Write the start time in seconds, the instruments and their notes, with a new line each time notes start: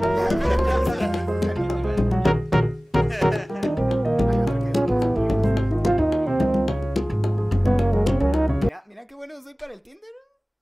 Already playing: upright bass F#1
0.00 grand piano E3 E4 E5, trombone F#3, trumpet A#4, high bongo, high conga
0.17 grand piano A#3 A#4 C#5, high bongo, high conga
0.30 grand piano E3 E4 E5, high bongo, high conga
0.43 upright bass C#2, trombone F#3, grand piano A#3 A#4 C#5, trumpet B4, high bongo, high conga
0.58 trombone F#3, trumpet C5, high bongo, high conga
0.72 grand piano A#3 A#4 C#5, high conga
0.86 upright bass F2, high bongo, low bongo, high conga
1.00 grand piano F3 F4 F5, high bongo, high conga
1.14 high bongo, high conga
1.27 grand piano G#3 G#4 C5, high bongo, high conga
1.42 high bongo, high conga
1.55 upright bass C2, grand piano F3 F4 F5, high bongo
1.70 high bongo, high conga
1.83 grand piano G#3 G#4 C5, high conga
1.97 upright bass A#1, high bongo, low bongo, high conga
2.11 grand piano F#3 F#4 F#5, high bongo, high conga
2.24 upright bass A#1, trombone F#3, grand piano F#4 G#4 A#4, trumpet A#4, low bongo, low conga
2.52 upright bass A#1, trombone F#3, grand piano F#4 G#4 A#4, trumpet A#4, low bongo, low conga
2.94 upright bass A#1, trombone F#3, grand piano F#4 G#4 A#4, trumpet A#4, low bongo, low conga
3.21 upright bass A#1, trombone F#3, grand piano F#4 G#4 A#4, trumpet A#4, low bongo, low conga
3.36 high bongo, high conga
3.49 grand piano G3 G4 A#4, high bongo, high conga
3.63 grand piano D#3 D#4 D#5, trombone D4, high bongo, high conga
3.77 upright bass A#1, grand piano G3 G4 A#4, trombone C4, high bongo
3.91 high bongo, high conga
4.04 grand piano D#3 D#4 D#5, trombone A#3, high conga
4.18 upright bass A#1, grand piano G3 G4 A#4, high bongo, low bongo, high conga
4.33 high bongo, high conga
4.46 grand piano C#3 C#4 C#5, high bongo, high conga
4.61 high bongo, high conga
4.74 grand piano F3 F4 G#4, trombone C#4, high bongo, high conga
4.88 upright bass A1, trombone B3, high bongo, high conga
5.02 grand piano E3 E4 G4, high bongo, high conga
5.15 upright bass A1, grand piano E3 E4 G4, trombone A3, high conga
5.29 upright bass G#1, high bongo, low bongo, high conga
5.43 grand piano C3 C4 C5, high bongo, high conga
5.57 high bongo, high conga
5.71 grand piano D#3 D#4 F4, high bongo, high conga
5.85 grand piano C3 C4 C5, trombone F4, high bongo, high conga
5.98 upright bass D#2, grand piano D#3 D#4 F4, trombone D#4, high bongo
6.12 high bongo, high conga
6.27 grand piano C3 C4 C5, trombone C4, high conga
6.40 upright bass C#2, grand piano D#3 D#4 F4, high bongo, low bongo, high conga
6.54 high bongo, high conga
6.68 grand piano C#3 C#4 C#5, high bongo, high conga
6.82 high bongo, high conga
6.96 grand piano F3 F4 G#4, high bongo, high conga
7.10 upright bass G#1, high bongo, high conga
7.23 grand piano F3 F4 G#4, high bongo, high conga
7.37 grand piano F3 F4 G#4, high conga
7.51 upright bass F#1, high bongo, low bongo, high conga
7.65 grand piano C#3 C#4 C#5, trombone B3, high bongo, high conga
7.79 trombone A#3, high bongo, high conga
7.92 grand piano F#3 F#4 A#4, trombone G#3, high bongo, high conga
8.06 grand piano C#3 C#4 C#5, trombone C4, high bongo, high conga
8.20 upright bass C#2, grand piano F#3 F#4 A#4, trombone C#4, high bongo
8.34 trombone D#4, high bongo, high conga
8.48 grand piano C#3 C#4 C#5, trombone F#3, high conga
8.62 upright bass A#1, grand piano F#3 F#4 A#4, trombone A#3, high bongo, low bongo, high conga